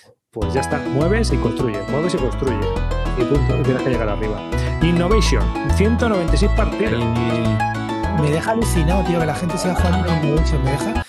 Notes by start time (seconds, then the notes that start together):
0.41 E2 B3
0.57 E4 G#5
0.70 E3 G#3 B3 E4
0.85 B3 E4
1.00 B1 B2 E4 E5
1.16 B3
1.29 E3 G#3 B3 E4
1.44 B3 E4
1.59 A1 A2 A3
1.74 E5
1.88 E3 A3 C#4 E4
2.03 A3 C#4 E4
2.17 G#1 G#2 C#4 C#5
2.33 E4
2.47 F#1 F#2 A4 C#5
2.62 C#4 A#4
2.76 E1 E2 B3 B4
2.91 E4 C5
3.05 E3 G#3 B3 E4 C#5
3.20 B3 E4 D#5
3.34 B1 B2 E4 E5
3.49 E4 D#5
3.64 E3 G#3 B3 E4 C#5
3.79 B3 E4 C5
3.93 E1 E2 E4 B4
4.08 B3
4.23 E3 G#3 B3 E4
4.37 B3
4.52 C#2 B2 E4 B4
4.66 E4 E5
4.81 B1 E3 G#3 B3 E4 G#5
4.96 E4 B5
5.10 A1 A2 A3 C#6
5.26 C#4 B5
5.40 E3 A3 C#4 E4 A5
5.55 C#4 E4 G#5
5.69 E2 E4 A5
5.84 A3 G#5
5.99 E3 A3 C#4 E4 F#5
6.13 C#4 E4 F5
6.28 A1 A2 C#4 E5
6.43 A3 E5
6.56 E3 A3 C#4 E4 D#5
6.72 A3 C#4 E4 C5
6.86 E2 E4 C#5
7.01 A4 D#5
7.15 E3 A3 C#4 E4 F#5
7.30 E4 D#5
7.45 A1 A2 A3 E5
7.60 E4 G#5
7.74 E3 A3 C#4 E4 F#5
7.89 C#4 E4 A4 A5
8.03 E2 G#2 E4 G#5
8.18 A3 B4
8.32 A2 E4 E5
8.47 A3 A5
8.61 B1 B2 B3 B5
8.76 D#4 A5
8.90 F#3 B3 D#4 F#4 G#5
9.05 B3 G5
9.20 F#1 G#2 D#4 F#5
9.35 F#4 B4
9.49 F#2 A4 D#5
9.64 D#4 F#5
9.78 E2 A3 G#5
9.85 B3
9.93 E4 F#5
10.07 E3 G#3 B3 E4 B4 E5 G#5
10.22 B3 E4 D#5
10.37 B1 B2 E4 E5
10.52 B3
10.66 E3 G#3 B3 E4 B4 G#5
10.80 B3 E4 A5
10.95 E2 B3 G#5